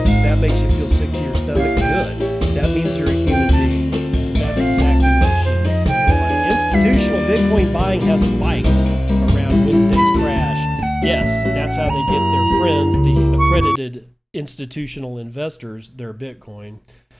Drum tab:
RD |xxxxxxxx|xxxxxxxx|xxxxxxxx|xxxxxxxx|
SD |--r---r-|r--r--r-|--r---r-|r--r--r-|
BD |o--oo--o|o--oo--o|o--oo--o|o--oo--o|

RD |xxxxxxxx|xxxxxxxx|--------|--------|
SD |--r---r-|r--r--r-|--------|--------|
BD |o--oo--o|o--oo--o|--------|--------|